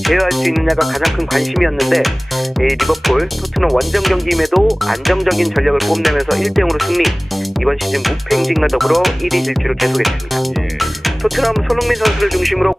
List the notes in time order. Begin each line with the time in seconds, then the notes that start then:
0.06 G1, kick, clap, high woodblock
0.20 closed hi-hat
0.31 C3, open hi-hat
0.45 closed hi-hat
0.56 C2, kick
0.70 closed hi-hat
0.81 C3, open hi-hat, high woodblock
0.95 C2, closed hi-hat
1.06 C2, kick, clap
1.20 closed hi-hat
1.31 C3, open hi-hat
1.45 closed hi-hat
1.56 C2, kick
1.81 C3, clap, open hi-hat
1.95 closed hi-hat
2.05 C2, kick, clap, high woodblock
2.20 closed hi-hat
2.31 C3, open hi-hat
2.45 closed hi-hat
2.56 D#2, kick
2.70 closed hi-hat
2.80 D#1, clap, open hi-hat, high woodblock
2.95 D#2, closed hi-hat
3.05 D#2, kick, clap
3.20 closed hi-hat
3.31 D#1, open hi-hat
3.45 closed hi-hat
3.56 D#2, kick
3.70 closed hi-hat
3.81 D#1, open hi-hat
3.95 open hi-hat
4.05 D#2, kick, clap, high woodblock
4.20 closed hi-hat
4.31 D#1, open hi-hat
4.45 closed hi-hat
4.56 G#1, kick
4.70 closed hi-hat
4.81 G#2, open hi-hat, high woodblock
4.95 G#1, closed hi-hat
5.06 G#1, kick, clap
5.20 closed hi-hat
5.31 G#2, open hi-hat
5.45 closed hi-hat
5.56 G#1, kick
5.81 G#2, clap, open hi-hat
5.95 closed hi-hat
6.06 G#1, kick, clap, high woodblock
6.20 closed hi-hat
6.31 G2, open hi-hat
6.45 closed hi-hat
6.56 G1, kick
6.70 closed hi-hat
6.80 G2, clap, open hi-hat, high woodblock
6.95 G1, closed hi-hat
7.05 G1, kick, clap
7.20 closed hi-hat
7.31 G2, open hi-hat
7.45 closed hi-hat
7.56 G1, kick
7.81 G2, open hi-hat
7.95 open hi-hat
8.05 G1, kick, clap, high woodblock
8.20 closed hi-hat
8.31 C3, open hi-hat
8.45 closed hi-hat
8.56 C2, kick
8.70 closed hi-hat
8.81 C3, open hi-hat, high woodblock
8.95 C2, closed hi-hat
9.05 C2, kick, clap
9.20 closed hi-hat
9.31 C3, open hi-hat
9.45 closed hi-hat
9.56 C2, kick
9.80 C3, clap, open hi-hat
9.95 closed hi-hat
10.06 C2, kick, clap, high woodblock
10.20 closed hi-hat
10.31 C3, open hi-hat
10.45 closed hi-hat
10.56 D#2, kick
10.70 closed hi-hat
10.81 D#1, clap, open hi-hat, high woodblock
10.95 D#2, closed hi-hat
11.05 D#2, kick, clap
11.20 closed hi-hat
11.31 D#1, open hi-hat
11.45 closed hi-hat
11.56 D#2, kick
11.70 closed hi-hat
11.81 D#1, open hi-hat
11.95 D#2, open hi-hat
12.06 D#2, kick, clap, high woodblock
12.20 closed hi-hat
12.31 D#1, open hi-hat
12.45 closed hi-hat
12.56 G#1